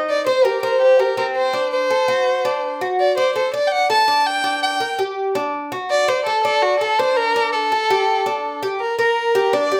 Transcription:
Already playing: D#4
0.09 D5
0.27 C5
0.45 G4 A#4
0.63 A#4 C5
0.82 G4
0.99 G4 A#4
1.17 C4 A#4
1.36 C5
1.53 D4
1.73 C5
1.90 A4
2.08 F#4
2.45 D4
2.81 F#4
3.00 D5
3.17 C5 D5
3.36 A4 C5
3.54 D5
3.67 G5
3.72 F#5
3.90 A4 A5
4.08 D4
4.26 G5
4.44 D4
4.62 G5
4.80 A#4
4.99 G4
5.35 D4
5.72 F#4
5.91 D5
6.08 C5 D5
6.26 A4
6.44 A4 D5
6.62 F#4
6.80 A4
6.99 D4 C5
7.17 A#4
7.36 D4
7.53 A4
7.72 A4
7.90 G4
8.26 D4
8.63 G4
8.80 A#4
8.99 A#4
9.35 G4
9.53 D4 D5
9.72 G4

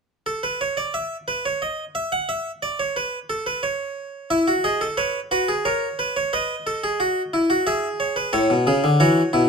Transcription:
0.26 A4
0.43 B4
0.61 C#5
0.77 D5
0.94 E5
1.28 B4
1.46 C#5
1.62 D#5
1.95 E5
2.12 F#5
2.29 E5
2.62 D5
2.79 C#5
2.96 B4
3.30 A4
3.46 B4
3.63 C#5
4.30 E4 E5
4.48 F#4
4.64 G#4 D#5
4.81 A4
4.97 B4 C#5
5.31 F#4 B4
5.48 G#4
5.65 A#4 C#5
5.99 B4
6.17 C#5
6.33 B4 D#5
6.67 A4
6.84 G#4
7.00 F#4
7.34 E4
7.50 F#4
7.67 G#4 E5
8.00 C#5
8.16 B4
8.33 A2 A4 C#5
8.50 B2
8.67 C#3 G#4
8.84 D3
9.00 E3 F#4 C#5
9.33 B2 E4

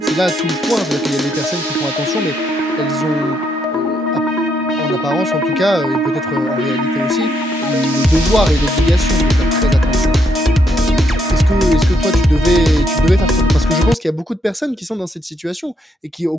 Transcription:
Already playing: D#4 G#4 G#5
0.07 D#4, snare, closed hi-hat
0.28 D#5, open hi-hat
0.39 E4, closed hi-hat
0.49 C#4, snare, closed hi-hat
0.63 snare
0.70 C#4, open hi-hat
0.77 E5, snare, closed hi-hat
0.91 E4, snare, closed hi-hat
1.02 D#4, snare
1.12 C#4, open hi-hat
1.19 snare, closed hi-hat
1.33 A#3 D#4 D#5, downlifter
1.37 D#4
1.42 D#5
1.54 F#4
1.65 D#4
1.75 D#4
1.86 A#5
1.96 D#5
2.07 E4
2.17 C#4
2.38 E4
2.49 D#4
2.59 D#4
2.69 E4
2.80 E5
3.01 D#4
3.11 D#5
3.22 F#4
3.32 D#4
3.43 D#4
3.64 D#5
3.74 E4
3.85 C#4
4.06 E4
4.16 D#4
4.27 D#4
4.37 E4
4.48 E5
4.69 D#4, riser
4.79 D#5
4.90 F#4
5.00 D#4
5.11 D#4
5.32 D#5
5.42 E4
5.53 C#4
5.74 E4
5.84 D#4
5.95 D#4
6.05 E4
6.16 E5
6.37 D#4
6.47 D#5
6.58 F#4
6.68 D#4
6.79 D#4
7.00 D#5
7.10 E4
7.21 C#4
7.42 D#4
7.52 D#4
7.63 C#4
7.73 A#4
7.84 D#4
7.94 D#5
8.04 D#4 D#5, kick, closed hi-hat, crash, downlifter
8.15 D#1 D#5, cross-stick
8.25 D#1 F#4, open hi-hat
8.36 D#1 D#4, closed hi-hat
8.46 D#4, kick, snare, closed hi-hat
8.57 D#1
8.67 D#5, cross-stick, open hi-hat
8.78 A#1 E4, closed hi-hat
8.88 C#4, kick, closed hi-hat
8.99 D#1
9.09 D#1 E4, open hi-hat
9.20 D#1 D#4, closed hi-hat
9.30 D#4, kick, cross-stick, snare, closed hi-hat
9.41 D#1 E4
9.51 E5, open hi-hat
9.62 D#1, closed hi-hat
9.72 D#4, kick, closed hi-hat
9.83 D#1 D#5, cross-stick
9.93 D#1 F#4, open hi-hat
10.04 D#1 D#4, closed hi-hat
10.14 D#4, kick, snare, closed hi-hat
10.25 D#1
10.35 D#5, open hi-hat
10.46 A#1 E4, cross-stick, closed hi-hat
10.56 C#4, kick, closed hi-hat
10.67 D#1, snare
10.77 D#1 E4, open hi-hat
10.88 D#1 D#4, closed hi-hat
10.98 D#4, kick, cross-stick, snare, closed hi-hat
11.09 D#1 E4, zap
11.19 E5, open hi-hat
11.30 D#1, closed hi-hat
11.40 D#4, kick, closed hi-hat
11.51 D#1 D#5
11.61 D#1 F#4, cross-stick, open hi-hat
11.72 D#1 D#4, closed hi-hat
11.82 D#4, kick, snare, closed hi-hat
11.93 D#1
12.03 D#5, open hi-hat
12.14 A#1 E4, cross-stick, closed hi-hat
12.24 C#4, kick, closed hi-hat
12.35 D#1
12.45 D#1 E4, open hi-hat
12.56 D#1 D#4, closed hi-hat
12.66 D#4, kick, snare, closed hi-hat
12.77 D#1 E4, cross-stick
12.87 E5, open hi-hat
12.97 D#1, closed hi-hat
13.08 D#4, kick, closed hi-hat
13.18 D#1 D#5
13.29 D#1 F#4, cross-stick, open hi-hat
13.39 D#1 D#4, closed hi-hat
13.50 D#4, kick, snare, closed hi-hat
13.60 D#1
13.71 D#5, open hi-hat
13.81 A#1 E4, closed hi-hat

